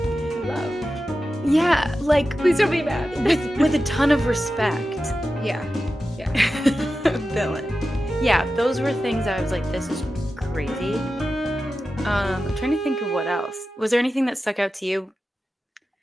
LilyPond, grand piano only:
\new Staff \with { instrumentName = "Grand piano" } { \time 4/4 \key gis \dorian \tempo 4 = 116 <b cis' fis' ais'>8 r8 <b cis' fis' ais'>8 r8 <b cis' fis' ais'>8 r8 <b cis' fis' cis''>8 r8 | <b cis' fis' gis'>8 r8 <b cis' fis' ais'>8 r8 <b cis' fis' b'>8 r8 <b cis' fis' ais'>8 r8 | <bis cis' dis' gis'>8 r8 <bis cis' dis' g'>8 r8 <bis cis' dis' gis'>8 r8 <bis cis' dis' gis'>8 r8 | <bis cis' dis' gis'>8 r8 <bis cis' dis' gis'>8 r8 <gis bis cis' dis'>8 r8 <bis cis' dis' gis'>8 r8 |
<bis cis' dis' gis'>8 r8 <bis cis' dis' eis'>8 r8 <b cis' fis' ais'>8 r8 <b cis' fis' gis'>8 r8 | <b cis' fis' gis'>8 r8 <b cis' fis' ais'>8 r8 <b cis' fis' cis''>8 r8 <b cis' fis' b'>8 r8 | r1 | }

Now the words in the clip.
love. Yeah, like Please don't be mad. with with a ton of respect. yeah, yeah. villain. Yeah, those were things I was like, this is crazy. Um, I'm trying to think of what else. Was there anything that stuck out to you?